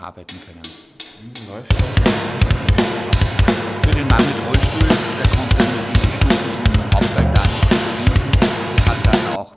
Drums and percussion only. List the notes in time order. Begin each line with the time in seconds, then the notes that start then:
0.29 closed hi-hat
0.64 closed hi-hat
1.00 closed hi-hat
1.35 closed hi-hat
1.70 kick, china
1.79 kick
1.97 kick
2.06 snare, china
2.41 kick, china
2.51 kick
2.69 kick
2.78 snare, china
3.13 kick, china
3.22 kick
3.39 kick
3.48 snare, china
3.83 kick, china
3.92 kick
4.10 kick
4.19 snare, china
4.54 kick, crash, china
4.63 kick
4.81 kick
4.90 snare, china
5.25 kick, china
5.33 kick
5.51 kick
5.59 snare, china
5.95 kick, china
6.04 kick
6.21 kick
6.30 snare, china
6.66 kick, china
6.74 kick
6.92 kick
7.01 snare
7.18 floor tom
7.35 kick, crash, china
7.45 kick
7.63 kick
7.71 snare, china
8.06 kick, china
8.16 kick
8.33 kick
8.42 snare, china
8.77 kick, china
8.87 kick
9.05 kick
9.13 snare, china